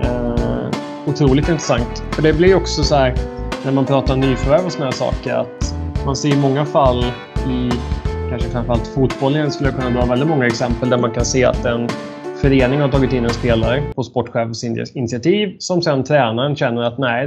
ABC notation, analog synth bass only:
X:1
M:4/4
L:1/16
Q:"Swing 16ths" 1/4=86
K:Flyd
V:1 name="Analog synth bass" clef=bass
E,,,2 G,,, z4 A,,, z2 E,,,2 G,,,2 ^A,,,2 | B,,,3 A,,, z3 B,,, ^F,,,2 z6 | E,,2 D,, z4 E,, z2 B,,,2 D,,2 E,,2 | F,,,3 E,,, z3 A,,, C,,2 z6 |
E,,,2 G,,, z4 A,,, z2 E,,,2 G,,,2 ^A,,,2 |]